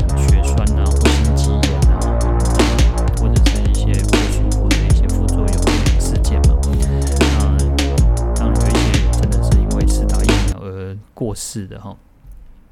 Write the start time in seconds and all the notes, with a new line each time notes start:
0.00 kick
0.09 C#2, closed hi-hat
0.28 kick, closed hi-hat
0.48 closed hi-hat
0.58 kick
0.67 closed hi-hat
0.86 closed hi-hat
0.91 closed hi-hat
0.96 closed hi-hat
1.01 closed hi-hat
1.05 snare, closed hi-hat
1.25 closed hi-hat
1.44 closed hi-hat
1.63 snare, closed hi-hat
1.82 A#1, kick, closed hi-hat
2.02 closed hi-hat
2.21 closed hi-hat
2.40 closed hi-hat
2.45 closed hi-hat
2.50 closed hi-hat
2.55 closed hi-hat
2.59 snare, closed hi-hat
2.79 kick, snare, closed hi-hat
2.98 closed hi-hat
3.08 kick
3.17 closed hi-hat
3.36 G#1, kick, closed hi-hat
3.46 snare
3.55 closed hi-hat
3.65 kick
3.75 closed hi-hat
3.94 closed hi-hat
3.99 closed hi-hat
4.04 closed hi-hat
4.08 closed hi-hat
4.13 snare, closed hi-hat
4.32 closed hi-hat
4.52 closed hi-hat
4.71 snare, closed hi-hat
4.90 F1, kick, closed hi-hat
5.09 closed hi-hat
5.29 closed hi-hat
5.48 closed hi-hat
5.53 closed hi-hat
5.58 closed hi-hat
5.62 closed hi-hat
5.67 snare, closed hi-hat
5.86 kick, snare, closed hi-hat
6.05 closed hi-hat
6.16 kick
6.25 C#2, closed hi-hat
6.44 kick, closed hi-hat
6.63 closed hi-hat
6.73 kick
6.82 closed hi-hat
7.02 closed hi-hat
7.07 closed hi-hat
7.12 closed hi-hat
7.16 closed hi-hat
7.21 snare, closed hi-hat
7.40 closed hi-hat
7.59 closed hi-hat
7.79 snare, closed hi-hat
7.98 A#1, kick, closed hi-hat
8.17 closed hi-hat
8.36 closed hi-hat
8.55 closed hi-hat
8.60 closed hi-hat
8.65 closed hi-hat
8.70 closed hi-hat
8.75 snare, closed hi-hat
8.94 kick, snare, closed hi-hat
9.13 closed hi-hat
9.23 kick
9.32 closed hi-hat
9.52 G#1, kick, closed hi-hat
9.71 closed hi-hat
9.81 kick
9.90 closed hi-hat
10.09 closed hi-hat
10.14 closed hi-hat
10.19 closed hi-hat
10.24 closed hi-hat
10.29 snare, closed hi-hat
10.48 closed hi-hat